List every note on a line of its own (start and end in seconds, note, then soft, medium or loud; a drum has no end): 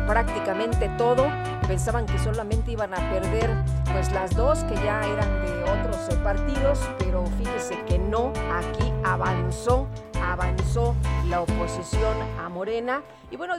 0.00 0.25 G1 loud
0.00 0.29 D4 loud
0.09 cabasa soft
0.27 0.42 B3 medium
0.27 0.73 E4 loud
0.27 0.43 E4 loud
0.27 0.43 G4 loud
0.27 0.43 B4 medium
0.27 cabasa medium
0.54 0.63 B3 medium
0.54 0.63 E4 medium
0.54 0.62 G4 medium
0.54 0.62 B4 medium
0.72 1.14 D2 loud
0.72 2.07 F#4 loud
0.72 kick loud
0.72 closed hi-hat medium
0.72 cabasa medium
0.99 closed hi-hat soft
1.17 1.59 A1 medium
1.17 1.32 D4 medium
1.17 1.32 F#4 medium
1.17 1.33 A4 medium
1.17 1.33 D5 medium
1.17 closed hi-hat medium
1.17 cabasa medium
1.45 1.53 D4 medium
1.45 1.53 F#4 medium
1.45 1.53 A4 medium
1.45 1.52 D5 medium
1.45 closed hi-hat soft
1.45 cabasa medium
1.62 1.87 C2 medium
1.62 kick loud
1.62 cross-stick loud
1.62 closed hi-hat medium
1.88 2.06 B1 medium
1.88 closed hi-hat medium
1.88 cabasa medium
2.08 2.32 B1 medium
2.08 2.22 D4 medium
2.08 2.23 F#4 medium
2.08 2.23 A4 medium
2.08 2.23 D5 loud
2.08 closed hi-hat medium
2.34 closed hi-hat medium
2.34 cabasa medium
2.52 2.77 A1 medium
2.52 kick loud
2.52 closed hi-hat medium
2.52 cabasa medium
2.78 closed hi-hat medium
2.96 3.22 A1 medium
2.96 3.11 C4 medium
2.96 3.12 E4 medium
2.96 3.40 E4 medium
2.96 3.12 A4 medium
2.96 3.12 C5 medium
2.96 closed hi-hat medium
2.96 cabasa medium
3.23 3.41 B1 medium
3.23 3.32 C4 medium
3.23 3.32 E4 medium
3.23 3.32 A4 medium
3.23 3.32 C5 medium
3.23 closed hi-hat medium
3.23 cabasa medium
3.41 4.09 C2 loud
3.41 3.60 G4 loud
3.41 kick loud
3.41 cross-stick loud
3.41 closed hi-hat loud
3.67 closed hi-hat soft
3.67 cabasa medium
3.86 4.01 C4 medium
3.86 4.01 E4 medium
3.86 4.01 A4 medium
3.86 4.02 C5 medium
3.86 closed hi-hat medium
3.86 cabasa medium
3.90 4.30 F#4 loud
4.13 4.21 C4 medium
4.13 4.21 E4 medium
4.13 4.21 A4 medium
4.13 4.21 C5 medium
4.13 closed hi-hat soft
4.31 4.73 G1 loud
4.31 kick loud
4.31 closed hi-hat medium
4.31 cabasa medium
4.35 4.81 E4 loud
4.57 closed hi-hat soft
4.76 5.18 A1 medium
4.76 4.91 B3 medium
4.76 4.91 D4 medium
4.76 5.69 D4 loud
4.76 4.91 G4 medium
4.76 4.91 B4 medium
4.76 closed hi-hat medium
4.76 cabasa medium
5.02 5.11 B3 medium
5.02 5.11 D4 medium
5.02 5.11 G4 medium
5.02 5.10 B4 medium
5.02 closed hi-hat soft
5.02 cabasa medium
5.21 5.46 G1 medium
5.21 kick loud
5.21 cross-stick loud
5.21 closed hi-hat loud
5.47 5.65 A1 medium
5.47 closed hi-hat medium
5.47 cabasa soft
5.65 5.90 G1 medium
5.65 5.80 B3 loud
5.65 5.80 D4 medium
5.65 6.13 E4 loud
5.65 5.80 G4 loud
5.65 5.80 B4 loud
5.65 closed hi-hat medium
5.93 closed hi-hat medium
5.93 cabasa medium
6.10 6.52 E1 medium
6.10 6.58 D4 loud
6.10 kick loud
6.10 closed hi-hat medium
6.10 cabasa medium
6.37 closed hi-hat soft
6.55 6.80 G1 medium
6.55 6.70 B3 medium
6.55 7.22 C4 medium
6.55 6.70 E4 medium
6.55 6.70 G4 medium
6.55 6.70 B4 medium
6.55 closed hi-hat medium
6.55 cabasa medium
6.81 6.90 B3 soft
6.81 6.90 E4 soft
6.81 6.90 G4 medium
6.81 6.90 B4 medium
6.81 closed hi-hat medium
6.81 cabasa medium
7.00 7.42 G1 loud
7.00 kick loud
7.00 cross-stick loud
7.00 closed hi-hat loud
7.26 closed hi-hat soft
7.26 cabasa soft
7.44 7.59 B3 medium
7.44 7.74 B3 medium
7.44 7.60 E4 medium
7.44 7.60 G4 medium
7.44 7.60 B4 loud
7.44 closed hi-hat medium
7.44 cabasa medium
7.71 11.04 A3 medium
7.71 7.80 B3 soft
7.71 7.79 E4 medium
7.71 7.79 G4 medium
7.71 7.79 B4 medium
7.71 closed hi-hat medium
7.90 8.31 D2 loud
7.90 kick loud
7.90 closed hi-hat medium
7.90 cabasa medium
8.16 closed hi-hat medium
8.35 8.76 A1 medium
8.35 8.49 D4 medium
8.35 8.50 F#4 medium
8.35 8.50 A4 medium
8.35 8.50 D5 medium
8.35 closed hi-hat medium
8.35 cabasa medium
8.61 8.70 D4 medium
8.61 8.69 F#4 medium
8.61 8.69 A4 medium
8.61 8.69 D5 medium
8.61 closed hi-hat soft
8.61 cabasa medium
8.79 9.04 C2 medium
8.79 kick loud
8.79 cross-stick loud
8.79 closed hi-hat loud
9.06 9.23 B1 medium
9.06 closed hi-hat soft
9.06 cabasa medium
9.24 9.49 B1 medium
9.24 9.39 D4 medium
9.24 9.39 F#4 medium
9.24 9.39 A4 medium
9.24 9.39 D5 medium
9.24 closed hi-hat medium
9.51 closed hi-hat medium
9.51 cabasa medium
9.69 9.94 A1 medium
9.69 kick loud
9.69 closed hi-hat medium
9.69 cabasa medium
9.96 closed hi-hat medium
10.14 10.38 A1 medium
10.14 10.29 C4 medium
10.14 10.29 E4 medium
10.14 10.29 A4 medium
10.14 10.29 C5 medium
10.14 closed hi-hat medium
10.14 cabasa medium
10.40 10.57 B1 medium
10.40 10.49 C4 soft
10.40 10.49 E4 medium
10.40 10.49 A4 medium
10.40 10.49 C5 medium
10.40 closed hi-hat soft
10.40 cabasa medium
10.58 11.26 C2 loud
10.58 kick loud
10.58 cross-stick loud
10.58 closed hi-hat loud
10.85 closed hi-hat soft
10.85 cabasa soft
11.03 11.18 C4 medium
11.03 11.19 E4 medium
11.03 11.19 A4 medium
11.03 11.19 C5 medium
11.03 open hi-hat medium
11.03 cabasa medium
11.30 11.39 C4 soft
11.30 11.38 E4 soft
11.30 11.38 A4 medium
11.30 11.38 C5 medium
11.30 closed hi-hat soft
11.48 11.76 A1 medium
11.48 11.76 A3 medium
11.48 11.78 C4 medium
11.48 11.79 E4 medium
11.48 11.79 A4 medium
11.48 11.79 C5 medium
11.48 kick loud
11.48 snare medium
11.48 cabasa medium
11.93 12.35 A1 loud
11.93 12.34 A3 medium
11.93 12.23 C4 medium
11.93 12.23 E4 medium
11.93 12.24 A4 loud
11.93 12.24 C5 medium
11.93 kick loud
11.93 crash medium
11.93 cabasa medium